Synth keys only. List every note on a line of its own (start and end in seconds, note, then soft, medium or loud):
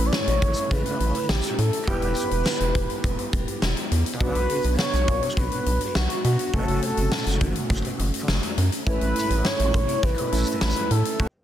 0.00 1.84 A3 medium
0.00 1.84 C#4 medium
0.00 1.84 E4 medium
1.88 4.17 B3 medium
1.88 4.17 E4 medium
1.88 4.17 G4 medium
4.21 6.50 B3 medium
4.21 6.50 D4 medium
4.21 6.50 F#4 medium
6.53 8.83 A3 medium
6.53 8.83 C#4 medium
6.53 8.83 F#4 medium
8.87 10.29 A3 medium
8.87 10.29 C#4 medium
8.87 10.29 E4 medium
10.32 11.19 A3 soft
10.32 11.19 C#4 soft
10.32 11.20 E4 medium
11.20 11.28 A3 medium
11.20 11.28 C#4 medium
11.20 11.28 F#4 medium